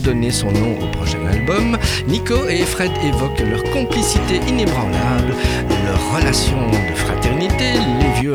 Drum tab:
CC |----------------|----------------|x---------------|----------------|
HH |x-x-x-x-x-x-x-x-|x-x-x-x-x-x-----|--x-x-x-x-x-x-o-|x-x-x-x-x-x-x-o-|
SD |----o-------o---|----o-------o-oo|----o-------o---|----o-------o---|
BD |o-------o-o---o-|--o-----o-o-----|o-------o-o---o-|o-o-----o-o---o-|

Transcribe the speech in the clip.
donné son nom au prochain album, Nico et Fred évoquent leur complicité inébranlable, leur relation de fraternité, les vieux